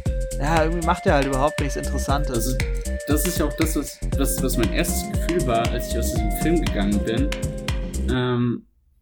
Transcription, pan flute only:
X:1
M:4/4
L:1/16
Q:"Swing 16ths" 1/4=118
K:Fdor
V:1 name="Pan flute"
c3 d3 f2 d8 | c4 B2 d8 z2 | c3 e3 f2 e8 | f4 e2 c8 z2 |]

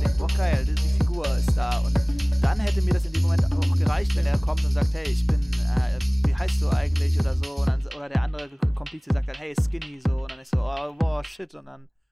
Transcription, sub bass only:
X:1
M:4/4
L:1/16
Q:"Swing 16ths" 1/4=126
K:Cm
V:1 name="Sub bass" clef=bass
C,,8 z2 B,,,6- | B,,,2 C,,6 z2 F,,6 | C,,8 z2 B,,,6- | B,,,2 C,,6 E,,6 z C,, |
z16 | z16 |]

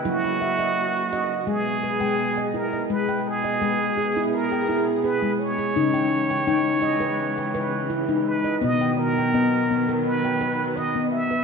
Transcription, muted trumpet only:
X:1
M:4/4
L:1/8
Q:1/4=84
K:G#m
V:1 name="Muted trumpet"
F4 G3 A | B G3 A2 B c- | c6 z B | d A3 B2 d e |]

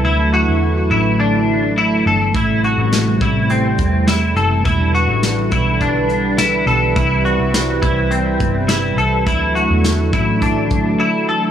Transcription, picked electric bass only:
X:1
M:4/4
L:1/16
Q:1/4=104
K:Dmix
V:1 name="Picked electric bass" clef=bass
D,,3 E,,3 A,,,8 G,,,2 | A,,,3 A,,,3 A,,,4 E,,4 F,,,2 | E,,,3 A,,,3 B,,,8 B,,,2 | C,,3 C,,3 C,,4 G,,,4 C,,2 |
D,,3 E,,3 A,,,6 z4 |]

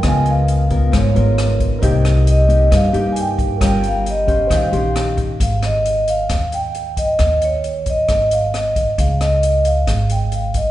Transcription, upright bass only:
X:1
M:4/4
L:1/8
Q:1/4=134
K:Ebmix
V:1 name="Upright bass" clef=bass
D,,4 A,,, A,,,3 | C,,4 G,, G,,3 | G,,,4 E,, B,,,3 | [K:Dblyd] A,,,4 E,,4 |
E,,4 A,,,4 | D,,4 A,,,4 |]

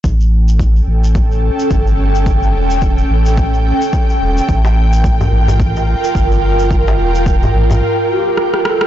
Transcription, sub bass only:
X:1
M:4/4
L:1/8
Q:"Swing 16ths" 1/4=108
K:none
V:1 name="Sub bass" clef=bass
A,,,3 A,,,2 z G,,,2- | G,,, E,,,2 A,,,2 z2 E,,, | A,,,3 A,,,2 z G,,,2- | G,,, E,,,2 A,,, z4 |]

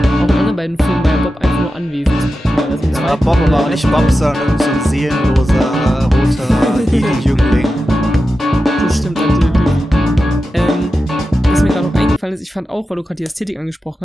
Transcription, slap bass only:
X:1
M:4/4
L:1/16
Q:1/4=118
K:Bm
V:1 name="Slap bass" clef=bass
B,,,2 B,,,2 z2 B,,,2 B,,,2 z B,,,2 z3 | B,,,2 z A,,, z2 D,, z2 B,,, z A,,, z2 A,,, ^A,,, | B,,,2 z A,,, z2 D,, z2 B,,, z A,,, z2 A,,, ^A,,, | B,,,2 z A,,, z2 D,, z2 B,,, z A,,, z2 A,,,2 |
B,,,2 z A,,, z2 D,, z2 B,,, A,,, A,,, F,,, z A,,, ^A,,, | B,,,2 z A,,, z2 D,, z2 B,,, z A,,, z2 A,,, ^A,,, |]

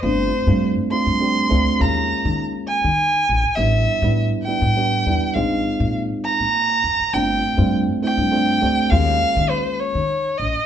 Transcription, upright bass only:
X:1
M:6/8
L:1/16
Q:3/8=67
K:Glyd
V:1 name="Upright bass" clef=bass
G,,,2 z G,,2 z2 G,,3 D,, z | _E,,2 z _E,2 z2 E,3 _B,,, z | A,,,2 z A,,2 z2 A,,3 E,, z | _B,,,2 z _B,,2 z2 B,,3 =F,, z |
G,,,2 z G,,2 z2 G,,3 D,, z | _E,,2 z _E,2 z2 E,3 _B,,, z |]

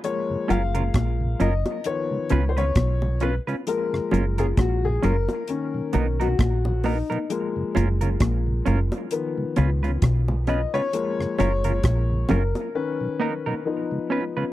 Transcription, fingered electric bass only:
X:1
M:4/4
L:1/16
Q:"Swing 16ths" 1/4=66
K:F#
V:1 name="Fingered electric bass" clef=bass
z2 F,,,2 A,,,2 F,,, z3 C,,2 B,,,3 z | z2 F,,,2 A,,,2 F,,, z3 B,,,2 A,,,3 z | z2 F,,,2 A,,,2 F,,, z3 C,,2 B,,,3 z | z2 F,,,2 A,,,2 F,,, z8 z |]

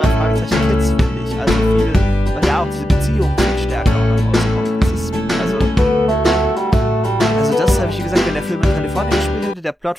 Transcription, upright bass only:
X:1
M:4/4
L:1/8
Q:"Swing" 1/4=126
K:Amix
V:1 name="Upright bass" clef=bass
A,,,2 C,,2 B,,,2 A,,,2 | G,,,2 D,,2 C,,2 B,,,2 | A,,,4 E,,,4 | D,,4 A,,,4 |
G,,,4 D,,4 |]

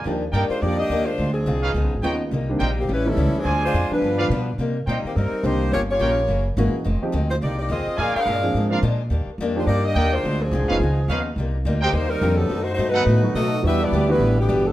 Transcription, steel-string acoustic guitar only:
X:1
M:4/4
L:1/8
Q:"Swing" 1/4=212
K:Cm
V:1 name="Steel-string acoustic guitar" clef=bass
[E,G,B,D] z [E,G,B,D] z [E,G,B,D] z [E,G,B,D] z | [D,A,CF] z [D,A,CF] z [_D,F,_CE] z [D,F,CE] z | [C,G,B,E] z [C,G,B,E] z [=A,,G,^C=E] z [A,,G,CE] z | [D,A,CF] z [D,A,CF] z [G,,F,=B,D] z [G,,F,B,D] z |
[C,G,B,E] z [C,G,B,E] z [C,G,B,E] z [C,G,B,E] z | [G,,F,B,_D] z [G,,F,B,D] z [^F,^A,=E^G] z [F,A,EG] z | [F,,E,A,C] z [F,,E,A,C] z [F,,E,A,C] z [F,,E,A,C] z | [B,,F,A,D] z [B,,F,A,D] z [B,,F,A,D] z [B,,F,A,D] z |
[E,G,B,D] z [E,G,B,D] z [E,G,B,D] z [E,G,B,D] z | [D,A,CF] z [D,A,CF] z [_D,F,_CE] z [D,F,CE] z | [C,G,B,E] z [C,G,B,E] z [C,G,B,E] z [C,G,B,E] z | [=B,,^F,=A,^D] z [B,,F,A,D] z [B,,F,A,D] z [B,,F,A,D] z |
[K:Em] [E,B,DG] z [E,B,DG] z [E,B,DG] z [E,B,DG] z |]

